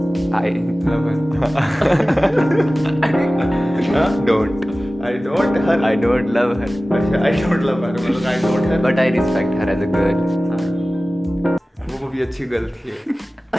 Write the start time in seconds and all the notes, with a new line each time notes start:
Already playing: F3 C#4 D#4 A#4
0.85 D#3 C4 D4 A#4
2.37 D#3 C4 D4 A#4
3.13 F3 C#4 D#4 G4 F5
3.35 G5
3.52 A#5
3.88 G#3 C4 D4 G4 G#4
3.97 A#4
5.39 G#3 C4 D4 G4 A#4
6.90 F3 G#3 D#4 G4
8.43 F3 G#3 D#4 G4
9.17 F#3 C4 D#4 G#4
9.93 F3 C#4 D#4 A#4
11.44 F3 C#4 D#4 A#4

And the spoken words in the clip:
I love her don't I don't her I don't love her अच्छा आई डोंट लव हर मतलब I don't her but I respect her as a girl हाँ। वो भी अच्छी girl थी।